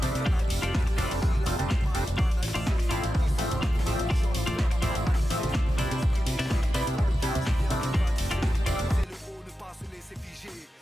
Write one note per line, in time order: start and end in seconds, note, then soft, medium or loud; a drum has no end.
0.00 0.11 C3 medium
0.00 0.71 G3 medium
0.00 0.72 A3 medium
0.00 0.72 C4 medium
0.00 0.72 D4 medium
0.00 0.24 E4 medium
0.00 7.91 D5 medium
0.00 0.23 B5 medium
0.00 muted clean electric guitar stroke soft
0.00 open hi-hat loud
0.00 tambourine medium
0.00 low conga medium
0.15 0.23 C3 loud
0.15 closed hi-hat medium
0.15 tambourine soft
0.26 0.35 F2 loud
0.26 0.39 F4 loud
0.26 0.39 G4 loud
0.26 2.17 G4 medium
0.26 0.39 A4 medium
0.26 0.39 D5 loud
0.26 2.17 A5 medium
0.26 kick loud
0.26 tambourine medium
0.39 muted fingered electric bass stroke soft
0.39 closed hi-hat soft
0.39 tambourine soft
0.50 0.59 F1 medium
0.50 muted clean electric guitar stroke soft
0.50 open hi-hat loud
0.50 tambourine medium
0.62 0.71 F1 medium
0.62 0.74 F4 medium
0.62 0.74 G4 medium
0.62 0.74 A4 medium
0.62 0.75 D5 medium
0.62 closed hi-hat medium
0.74 0.84 G3 medium
0.74 0.84 A3 medium
0.74 0.84 C4 medium
0.74 0.84 D4 medium
0.74 kick loud
0.74 snare loud
0.74 tambourine soft
0.87 muted clean electric guitar stroke loud
0.87 closed hi-hat medium
0.87 tambourine soft
0.98 1.07 F1 medium
0.98 1.20 G3 medium
0.98 1.20 A3 medium
0.98 1.20 C4 medium
0.98 1.20 D4 medium
0.98 1.11 F4 medium
0.98 1.11 G4 medium
0.98 1.11 A4 medium
0.98 1.11 D5 medium
0.98 open hi-hat loud
0.98 tambourine loud
0.98 low conga medium
1.11 1.19 F1 medium
1.11 closed hi-hat medium
1.11 tambourine soft
1.22 1.35 F2 medium
1.22 1.32 G3 medium
1.22 1.32 A3 medium
1.22 1.32 C4 medium
1.22 1.32 D4 medium
1.22 muted clean electric guitar stroke soft
1.22 kick loud
1.22 tambourine medium
1.35 muted clean electric guitar stroke soft
1.35 muted fingered electric bass stroke soft
1.35 tambourine soft
1.35 high conga medium
1.46 1.55 F1 loud
1.46 1.56 G3 medium
1.46 1.56 A3 medium
1.46 1.56 C4 medium
1.46 1.56 F4 loud
1.46 open hi-hat loud
1.46 tambourine medium
1.58 1.67 F1 loud
1.58 1.73 G3 medium
1.58 1.73 A3 medium
1.58 1.73 C4 medium
1.58 1.73 D4 medium
1.58 closed hi-hat medium
1.58 tambourine soft
1.58 high conga medium
1.70 1.79 F2 loud
1.70 1.83 F4 medium
1.70 1.83 G4 medium
1.70 1.83 A4 medium
1.70 1.83 C5 loud
1.70 kick loud
1.70 snare loud
1.70 tambourine medium
1.83 tambourine soft
1.83 high conga medium
1.94 2.03 F1 loud
1.94 2.04 G3 medium
1.94 2.04 A3 medium
1.94 2.04 C4 medium
1.94 2.04 D4 medium
1.94 muted clean electric guitar stroke soft
1.94 open hi-hat loud
1.94 tambourine medium
2.07 2.15 F1 medium
2.07 closed hi-hat medium
2.07 tambourine soft
2.18 5.75 F3 medium
2.18 2.31 F4 loud
2.18 2.31 A4 loud
2.18 2.31 C5 loud
2.18 2.31 D5 loud
2.18 5.75 C6 medium
2.18 kick loud
2.18 tambourine medium
2.31 closed hi-hat medium
2.31 tambourine soft
2.42 2.51 A1 medium
2.42 muted clean electric guitar stroke soft
2.42 open hi-hat loud
2.42 tambourine medium
2.54 2.63 A1 medium
2.54 2.66 F4 medium
2.54 2.66 A4 medium
2.54 2.67 C5 medium
2.54 2.67 D5 medium
2.54 closed hi-hat medium
2.54 tambourine soft
2.66 2.76 F3 medium
2.66 2.76 A3 medium
2.66 2.76 C4 medium
2.66 2.76 E4 medium
2.66 kick loud
2.66 snare loud
2.66 tambourine medium
2.78 muted clean electric guitar stroke loud
2.78 closed hi-hat medium
2.78 tambourine soft
2.89 2.99 A1 medium
2.89 3.12 F3 medium
2.89 3.12 A3 medium
2.89 3.12 C4 medium
2.89 3.12 E4 medium
2.89 3.03 F4 medium
2.89 3.03 A4 medium
2.89 3.03 C5 medium
2.89 3.03 D5 medium
2.89 open hi-hat loud
2.89 tambourine medium
3.03 3.11 A1 medium
3.03 closed hi-hat medium
3.03 tambourine soft
3.14 3.32 D2 loud
3.14 3.24 F3 medium
3.14 3.24 A3 medium
3.14 3.24 C4 medium
3.14 3.24 E4 medium
3.14 muted clean electric guitar stroke soft
3.14 kick loud
3.14 tambourine soft
3.26 muted clean electric guitar stroke soft
3.26 tambourine soft
3.26 high conga medium
3.38 3.48 A1 loud
3.38 3.84 F3 medium
3.38 3.84 A3 medium
3.38 3.84 C4 medium
3.38 3.84 E5 loud
3.38 open hi-hat loud
3.38 tambourine medium
3.51 3.59 A1 loud
3.51 closed hi-hat medium
3.51 tambourine soft
3.51 high conga medium
3.51 low conga medium
3.62 3.71 D2 loud
3.62 3.75 F4 medium
3.62 3.75 A4 medium
3.62 3.75 C5 medium
3.62 3.76 D5 medium
3.62 kick loud
3.62 snare loud
3.62 tambourine medium
3.75 tambourine soft
3.75 high conga medium
3.86 3.95 A1 medium
3.86 4.55 F3 medium
3.86 4.56 A3 medium
3.86 4.56 C4 medium
3.86 4.56 E5 medium
3.86 muted clean electric guitar stroke soft
3.86 open hi-hat loud
3.86 tambourine medium
3.86 low conga medium
3.99 4.07 A1 loud
3.99 closed hi-hat medium
3.99 tambourine soft
4.10 4.19 D2 loud
4.10 4.23 F4 loud
4.10 4.23 A4 medium
4.10 4.23 C5 loud
4.10 4.23 D5 loud
4.10 kick loud
4.10 tambourine soft
4.23 muted fingered electric bass stroke soft
4.23 closed hi-hat medium
4.23 tambourine soft
4.34 4.44 A1 medium
4.34 muted clean electric guitar stroke soft
4.34 open hi-hat loud
4.34 tambourine medium
4.46 4.55 A1 loud
4.46 4.58 F4 medium
4.46 4.58 A4 medium
4.46 4.58 C5 medium
4.46 4.59 D5 medium
4.46 closed hi-hat medium
4.46 tambourine soft
4.58 4.68 F3 medium
4.58 4.68 A3 medium
4.58 4.68 C4 medium
4.58 4.68 E4 medium
4.58 kick loud
4.58 snare loud
4.58 tambourine medium
4.71 muted clean electric guitar stroke loud
4.71 closed hi-hat medium
4.71 tambourine soft
4.82 4.91 A1 medium
4.82 5.04 F3 medium
4.82 5.04 A3 medium
4.82 5.04 C4 medium
4.82 5.04 E4 medium
4.82 4.95 F4 medium
4.82 4.95 A4 medium
4.82 4.95 C5 medium
4.82 4.95 D5 medium
4.82 open hi-hat loud
4.82 tambourine medium
4.82 low conga medium
4.95 5.03 A1 medium
4.95 closed hi-hat medium
4.95 tambourine soft
5.06 5.16 F3 medium
5.06 5.16 A3 medium
5.06 5.16 C4 medium
5.06 5.16 E4 loud
5.06 muted clean electric guitar stroke soft
5.06 kick loud
5.06 tambourine medium
5.19 muted clean electric guitar stroke soft
5.19 muted fingered electric bass stroke soft
5.19 tambourine soft
5.19 high conga medium
5.30 5.39 A1 loud
5.30 5.76 F3 medium
5.30 5.76 A3 medium
5.30 5.76 C4 medium
5.30 5.76 E5 loud
5.30 open hi-hat loud
5.30 tambourine medium
5.43 5.51 A1 loud
5.43 closed hi-hat medium
5.43 tambourine soft
5.43 high conga medium
5.54 5.63 D2 loud
5.54 5.67 F4 medium
5.54 5.67 A4 medium
5.54 5.67 C5 medium
5.54 5.67 D5 medium
5.54 kick loud
5.54 snare loud
5.54 tambourine medium
5.66 tambourine soft
5.66 high conga medium
5.77 5.87 C3 medium
5.77 6.47 G3 medium
5.77 6.48 D4 medium
5.77 6.17 E4 medium
5.77 7.92 E4 medium
5.77 6.48 E4 medium
5.77 6.17 B4 medium
5.77 6.18 C5 medium
5.77 6.18 D5 loud
5.77 7.92 B5 medium
5.77 open hi-hat loud
5.77 tambourine loud
5.91 5.99 C3 loud
5.91 closed hi-hat medium
5.91 tambourine soft
6.02 6.11 C2 loud
6.02 kick loud
6.02 tambourine medium
6.15 closed hi-hat medium
6.15 tambourine soft
6.26 6.35 C3 medium
6.26 muted clean electric guitar stroke soft
6.26 open hi-hat loud
6.26 tambourine loud
6.39 6.47 C3 loud
6.39 6.50 E4 medium
6.39 6.51 B4 medium
6.39 6.51 C5 medium
6.39 6.51 D5 loud
6.39 closed hi-hat medium
6.39 tambourine soft
6.50 6.59 C2 medium
6.50 6.60 G3 medium
6.50 6.60 B3 medium
6.50 6.60 D4 medium
6.50 6.60 E4 loud
6.50 kick loud
6.50 snare loud
6.50 tambourine medium
6.63 muted clean electric guitar stroke loud
6.63 closed hi-hat medium
6.63 tambourine soft
6.74 6.83 C3 loud
6.74 6.96 G3 medium
6.74 6.96 B3 medium
6.74 6.96 D4 medium
6.74 6.87 E4 medium
6.74 6.96 E4 medium
6.74 6.87 B4 medium
6.74 6.88 C5 medium
6.74 6.88 D5 medium
6.74 open hi-hat loud
6.74 tambourine loud
6.87 6.95 C3 medium
6.87 closed hi-hat medium
6.87 tambourine soft
6.98 7.15 C2 loud
6.98 7.08 G3 medium
6.98 7.08 B3 medium
6.98 7.08 D4 medium
6.98 7.08 E4 medium
6.98 muted clean electric guitar stroke soft
6.98 kick loud
6.98 tambourine medium
7.11 muted clean electric guitar stroke soft
7.11 tambourine soft
7.11 high conga medium
7.22 7.31 C3 loud
7.22 7.68 G3 medium
7.22 7.68 D4 medium
7.22 7.68 E4 loud
7.22 open hi-hat loud
7.22 tambourine loud
7.35 7.43 C3 loud
7.35 closed hi-hat medium
7.35 tambourine soft
7.35 high conga medium
7.35 low conga medium
7.46 7.55 C2 loud
7.46 7.59 E4 medium
7.46 7.59 B4 medium
7.46 7.59 C5 medium
7.46 7.60 D5 medium
7.46 kick loud
7.46 snare loud
7.46 tambourine medium
7.59 tambourine soft
7.59 high conga medium
7.70 7.79 C3 medium
7.70 8.39 G3 medium
7.70 8.40 A3 medium
7.70 8.40 C4 medium
7.70 8.40 D4 medium
7.70 muted clean electric guitar stroke soft
7.70 open hi-hat loud
7.70 tambourine loud
7.70 low conga medium
7.83 7.91 C3 loud
7.83 closed hi-hat medium
7.83 tambourine soft
7.94 8.07 F4 loud
7.94 9.04 G4 medium
7.94 8.07 G4 loud
7.94 8.07 A4 loud
7.94 9.04 D5 medium
7.94 8.08 D5 loud
7.94 9.04 A5 medium
7.94 kick loud
7.94 tambourine medium
7.94 high conga medium
8.07 closed hi-hat medium
8.07 tambourine soft
8.18 8.27 F1 medium
8.18 muted clean electric guitar stroke soft
8.18 open hi-hat loud
8.18 tambourine medium
8.31 8.39 F1 loud
8.31 8.42 F4 medium
8.31 8.42 G4 medium
8.31 8.43 A4 medium
8.31 8.43 D5 medium
8.31 closed hi-hat medium
8.31 tambourine soft
8.42 8.52 G3 medium
8.42 8.52 A3 medium
8.42 8.52 C4 medium
8.42 8.52 D4 medium
8.42 kick loud
8.42 snare loud
8.42 tambourine medium
8.55 muted clean electric guitar stroke loud
8.55 closed hi-hat medium
8.55 tambourine soft
8.66 8.75 F1 medium
8.66 8.88 G3 medium
8.66 8.88 A3 medium
8.66 8.88 C4 medium
8.66 8.88 D4 medium
8.66 8.79 F4 medium
8.66 8.79 G4 medium
8.66 8.79 A4 medium
8.66 8.79 D5 medium
8.66 open hi-hat loud
8.66 tambourine loud
8.66 low conga medium
8.79 8.87 F1 medium
8.79 closed hi-hat medium
8.79 tambourine soft
8.90 9.03 F2 loud
8.90 9.00 G3 medium
8.90 9.00 A3 medium
8.90 9.00 C4 medium
8.90 9.00 D4 loud
8.90 muted clean electric guitar stroke soft
8.90 kick loud
8.90 tambourine medium